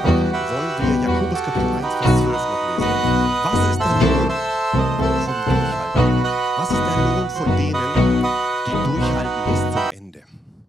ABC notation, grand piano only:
X:1
M:4/4
L:1/16
Q:1/4=121
K:Em
V:1 name="Grand piano" clef=bass
[E,,E,G,B,F]2 z4 [B,,,B,,E,G,B,F]2 [E,,E,G,B,F]2 z2 [B,,,B,,E,G,B,F]2 z2 | [B,,,B,,^D,F,B,F]2 z4 [F,,,F,,D,F,B,F]2 [B,,,B,,D,F,B,F]2 z2 [F,,,F,,D,F,B,F]2 z/2 A,,,/2 ^A,,,/2 B,,,/2 | [C,,C,E,A,CA]2 z4 [C,,C,E,A,CA]2 [C,,C,E,A,CA]2 z2 [C,,C,E,A,CA]2 z2 | [B,,,B,,^D,F,B,F]2 z4 [F,,,F,,D,F,B,F]2 [B,,,B,,D,F,B,F]2 z2 [F,,,F,,D,F,B,F]2 z2 |
[B,,,B,,^D,F,B,F]2 z4 [F,,,F,,D,F,B,F]2 [B,,,B,,D,F,B,F]2 z2 [F,,,F,,D,F,B,F]2 z2 |]